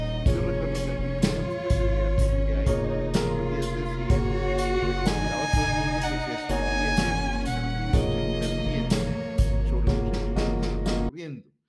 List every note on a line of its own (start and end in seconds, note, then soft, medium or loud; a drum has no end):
0.00 0.23 D#1 medium
0.00 0.26 A#3 medium
0.00 0.28 C#4 medium
0.00 0.22 D#4 loud
0.00 0.28 F#4 medium
0.00 0.21 C#5 medium
0.00 0.28 D#5 medium
0.00 0.29 D#5 medium
0.26 0.94 F1 loud
0.26 1.67 F3 medium
0.26 2.09 A#3 medium
0.26 1.22 C#4 loud
0.26 2.09 F4 medium
0.26 2.09 G#4 medium
0.26 2.09 C#5 medium
0.26 0.75 C#5 medium
0.26 kick loud
0.26 closed hi-hat medium
0.26 tambourine soft
0.75 3.59 C#5 medium
0.75 closed hi-hat medium
0.75 tambourine soft
0.98 1.43 F1 medium
1.22 2.18 F4 loud
1.22 snare loud
1.22 closed hi-hat medium
1.22 tambourine medium
1.70 2.62 G#1 medium
1.70 kick medium
1.70 closed hi-hat medium
1.70 tambourine soft
2.18 2.66 C#4 medium
2.18 kick medium
2.18 closed hi-hat medium
2.66 4.06 F1 medium
2.66 3.12 A#3 medium
2.66 3.14 D#4 loud
2.66 3.12 F4 medium
2.66 3.12 G#4 medium
2.66 3.12 C#5 medium
2.66 kick medium
2.66 closed hi-hat medium
2.66 tambourine soft
3.14 4.05 A#3 medium
3.14 4.10 F4 loud
3.14 4.05 F4 medium
3.14 4.05 G#4 medium
3.14 4.06 A#4 medium
3.14 snare loud
3.14 closed hi-hat medium
3.14 tambourine medium
3.62 closed hi-hat medium
3.62 tambourine soft
4.10 4.78 F#1 medium
4.10 5.49 C#3 medium
4.10 5.91 A#3 medium
4.10 5.92 C#4 medium
4.10 5.05 F#4 loud
4.10 5.92 F#4 medium
4.10 5.92 C#5 medium
4.10 4.61 C#5 medium
4.10 kick loud
4.10 closed hi-hat medium
4.10 tambourine medium
4.58 5.09 F#5 loud
4.58 closed hi-hat medium
4.58 tambourine medium
4.82 5.26 F#1 medium
5.05 6.97 D#4 loud
5.05 6.05 G#5 loud
5.05 snare loud
5.05 closed hi-hat medium
5.05 tambourine medium
5.53 6.21 F1 medium
5.53 kick medium
5.53 closed hi-hat medium
5.53 tambourine soft
6.01 6.52 F#5 loud
6.01 closed hi-hat medium
6.49 7.47 F#1 medium
6.49 6.95 A#3 medium
6.49 6.95 C#4 medium
6.49 6.95 F#4 medium
6.49 6.95 C#5 medium
6.49 7.46 G#5 loud
6.49 closed hi-hat medium
6.96 7.88 A#3 medium
6.96 7.89 C#4 medium
6.96 7.94 C#4 loud
6.96 7.89 F#4 medium
6.96 7.89 C#5 medium
6.96 snare loud
6.96 closed hi-hat medium
6.96 tambourine medium
7.45 7.90 D#1 medium
7.45 7.97 F#5 medium
7.45 closed hi-hat medium
7.45 tambourine soft
7.93 8.62 F1 medium
7.93 9.34 F3 medium
7.93 9.77 A#3 medium
7.93 9.86 A#3 loud
7.93 9.77 F4 medium
7.93 9.77 G#4 medium
7.93 9.77 C#5 medium
7.93 8.91 D#5 medium
7.93 kick loud
7.93 closed hi-hat medium
7.93 tambourine soft
8.42 closed hi-hat medium
8.42 tambourine soft
8.66 9.11 F1 loud
8.90 9.84 C#5 medium
8.90 snare loud
8.90 closed hi-hat medium
8.90 tambourine medium
9.38 9.84 G#1 medium
9.38 kick medium
9.38 closed hi-hat medium
9.38 tambourine soft
9.87 10.33 F#1 loud
9.87 11.09 C#3 medium
9.87 10.34 A#3 medium
9.87 10.82 A#3 medium
9.87 10.34 F4 medium
9.87 10.34 F#4 medium
9.87 10.34 C#5 medium
9.87 kick medium
9.87 snare medium
9.87 tambourine soft
10.13 snare soft
10.36 11.09 F#1 medium
10.36 10.83 A#3 medium
10.36 10.83 F4 medium
10.36 10.83 F#4 medium
10.36 10.83 D#5 medium
10.36 snare medium
10.36 tambourine soft
10.62 snare medium
10.85 11.09 A#3 medium
10.85 11.09 C#4 medium
10.85 11.09 F4 medium
10.85 11.09 F#4 medium
10.85 11.09 D#5 medium
10.85 snare medium
10.85 tambourine medium